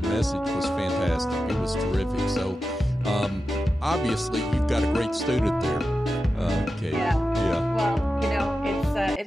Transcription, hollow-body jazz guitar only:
0.03 0.17 B3 medium
0.03 0.17 D4 loud
0.03 0.18 G#4 loud
0.46 0.60 C#4 medium
0.46 0.60 E4 medium
0.46 0.61 A4 loud
0.88 1.03 C#4 medium
0.88 1.03 E4 medium
0.88 1.04 A4 medium
1.32 1.46 C#4 medium
1.32 1.46 E4 medium
1.32 1.47 A4 medium
1.74 1.89 C#4 medium
1.74 1.89 E4 medium
1.74 1.90 A4 medium
2.18 2.32 D4 medium
2.18 2.33 G4 medium
2.18 2.33 B4 loud
2.62 2.75 D4 medium
2.62 2.76 G4 medium
2.62 2.76 B4 medium
3.05 3.19 D4 medium
3.05 3.19 G4 medium
3.05 3.20 B4 medium
3.24 muted hollow-body jazz guitar stroke soft
3.49 3.62 D4 medium
3.49 3.62 G4 medium
3.49 3.63 B4 medium
3.92 4.05 D4 medium
3.92 4.05 F#4 medium
3.92 4.06 A4 medium
4.34 4.48 D4 loud
4.34 4.48 F#4 medium
4.34 4.49 A4 loud
4.77 4.91 D4 medium
4.77 4.91 F#4 medium
4.77 4.92 A4 medium
5.19 5.33 D4 medium
5.19 5.34 F#4 medium
5.19 5.34 A4 loud
5.62 5.76 B3 medium
5.62 5.77 D4 medium
5.62 5.77 G#4 medium
6.06 6.20 B3 medium
6.06 6.20 D4 medium
6.06 6.21 G#4 loud
6.49 6.63 B3 medium
6.49 6.63 D4 medium
6.49 6.64 G#4 medium
6.92 7.06 B3 medium
6.92 7.06 D4 medium
6.92 7.07 G#4 loud
7.35 7.49 C#4 medium
7.35 7.49 E4 medium
7.35 7.50 A4 loud
7.78 7.92 C#4 medium
7.78 7.93 E4 medium
7.78 7.93 A4 loud
8.22 8.35 C#4 medium
8.22 8.36 E4 medium
8.22 8.36 A4 loud
8.64 8.78 C#4 medium
8.64 8.79 E4 medium
8.64 8.79 A4 medium
9.07 9.16 D4 medium
9.07 9.16 G4 medium
9.07 9.16 B4 medium

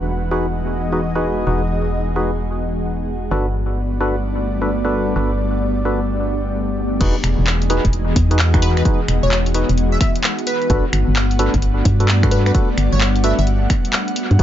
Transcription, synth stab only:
0.31 0.46 D#4 medium
0.31 0.46 F#4 medium
0.31 0.46 G#4 medium
0.31 0.46 B4 loud
0.92 1.01 D#4 medium
0.92 1.01 F#4 medium
0.92 1.01 G#4 medium
0.92 1.01 B4 medium
1.16 1.45 D#4 medium
1.16 1.45 F#4 medium
1.16 1.45 G#4 medium
1.16 1.45 B4 medium
1.47 1.62 D#4 medium
1.47 1.62 F#4 medium
1.47 1.62 G#4 medium
1.47 1.62 B4 medium
2.16 2.31 D#4 medium
2.16 2.31 F#4 medium
2.16 2.31 G#4 medium
2.16 2.31 B4 medium
3.31 3.46 D4 medium
3.31 3.46 F#4 medium
3.31 3.46 A4 medium
3.31 3.46 B4 medium
4.01 4.16 D4 loud
4.01 4.16 F#4 medium
4.01 4.16 A4 medium
4.01 4.16 B4 loud
4.62 4.70 D4 medium
4.62 4.70 F#4 medium
4.62 4.70 A4 medium
4.62 4.70 B4 medium
4.85 5.14 D4 medium
4.85 5.14 F#4 medium
4.85 5.14 A4 medium
4.85 5.14 B4 loud
5.16 5.31 D4 medium
5.16 5.31 F#4 medium
5.16 5.31 A4 medium
5.16 5.31 B4 medium
5.85 6.00 D4 medium
5.85 6.00 F#4 medium
5.85 6.00 A4 medium
5.85 6.00 B4 medium
7.01 7.16 D#4 medium
7.01 7.16 F#4 medium
7.01 7.16 G#4 medium
7.01 7.16 B4 loud
7.70 7.85 D#4 loud
7.70 7.85 F#4 medium
7.70 7.85 G#4 medium
7.70 7.85 B4 loud
8.31 8.39 D#4 medium
8.31 8.39 F#4 medium
8.31 8.39 G#4 medium
8.31 8.39 B4 medium
8.54 8.83 D#4 medium
8.54 8.83 F#4 medium
8.54 8.83 G#4 medium
8.54 8.83 B4 loud
8.85 9.00 D#4 medium
8.85 9.00 F#4 medium
8.85 9.00 G#4 medium
8.85 9.00 B4 medium
9.54 9.69 D#4 medium
9.54 9.69 F#4 medium
9.54 9.69 G#4 medium
9.54 9.69 B4 medium
10.70 10.85 D4 medium
10.70 10.85 F#4 medium
10.70 10.85 A4 medium
10.70 10.85 B4 loud
11.39 11.54 D4 loud
11.39 11.54 F#4 loud
11.39 11.54 A4 medium
11.39 11.54 B4 loud
12.00 12.08 D4 medium
12.00 12.08 F#4 medium
12.00 12.08 A4 medium
12.00 12.08 B4 medium
12.23 12.53 D4 medium
12.23 12.53 F#4 medium
12.23 12.53 A4 medium
12.23 12.53 B4 loud
12.54 12.69 D4 medium
12.54 12.69 F#4 medium
12.54 12.69 A4 medium
12.54 12.69 B4 medium
13.24 13.39 D4 medium
13.24 13.39 F#4 medium
13.24 13.39 A4 medium
13.24 13.39 B4 medium
14.39 14.43 D#4 medium
14.39 14.43 F#4 medium
14.39 14.43 G#4 medium
14.39 14.43 B4 loud

